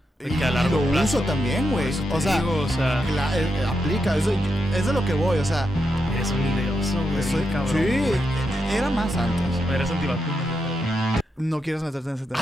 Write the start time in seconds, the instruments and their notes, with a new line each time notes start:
0.30 picked electric bass E1, distorted electric guitar E2
0.64 picked electric bass G1, distorted electric guitar G2
2.68 picked electric bass C2, distorted electric guitar C3
3.03 picked electric bass G1, distorted electric guitar G2
3.71 picked electric bass F1, distorted electric guitar F2
4.05 picked electric bass G1, distorted electric guitar G2
5.75 picked electric bass E1, distorted electric guitar E2
6.09 picked electric bass G1, distorted electric guitar G2
8.12 picked electric bass C2, distorted electric guitar C3
8.46 picked electric bass G1, distorted electric guitar G2
9.13 picked electric bass F1, distorted electric guitar F2
9.47 picked electric bass F1, distorted electric guitar F2
10.14 distorted electric guitar E2
10.82 distorted electric guitar A2
11.16 picked electric bass E1, distorted electric guitar E2, string machine E3 B3 G4, kick, crash